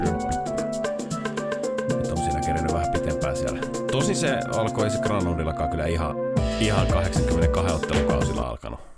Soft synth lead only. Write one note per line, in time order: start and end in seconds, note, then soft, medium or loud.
0.06 0.48 F#5 loud
0.47 0.84 E5 loud
0.85 0.97 D5 medium
1.11 1.23 E5 loud
1.38 1.62 D5 medium
1.64 2.13 C5 medium
2.16 2.70 G5 loud
2.69 2.97 F5 loud
2.95 3.73 C5 medium
3.74 4.23 C5 medium
4.27 4.76 F5 loud
4.79 5.07 E5 medium
5.06 5.85 F5 medium
5.85 6.39 C5 medium
6.38 6.90 E5 loud
6.91 7.02 D5 loud
7.17 7.91 B4 loud
7.96 8.43 B4 medium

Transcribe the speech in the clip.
varattu, joo. Että on siinä kerennyt vähän pitempään siellä. Tosin se alkoi se Granlundillakaan kyllä ihan, ihan 82 ottelukausilla alkanut.